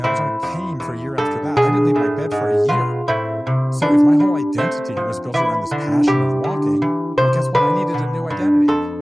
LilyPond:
<<
  \new Staff \with { instrumentName = "Lute" } { \time 4/4 \key a \minor \tempo 4 = 80 << { e'4. a'8 gis'4. eis'8 | e'4 d'4 c'4 e'4 | \key c \major g'4. c''8 b'4. a'8 | } \\ { c'2 d'2 | c'1 | e'2 d'2 | } >> }
  \new Staff \with { instrumentName = "Lute" } { \clef bass \time 4/4 \key a \minor a,8 f,8 e,8 g,8 b,8 a,8 gis,8 b,8 | a,8 c8 e8 g8 a8 f8 e8 d8 | \key c \major c8 d8 e8 c8 d8 b,8 g,8 f,8 | }
>>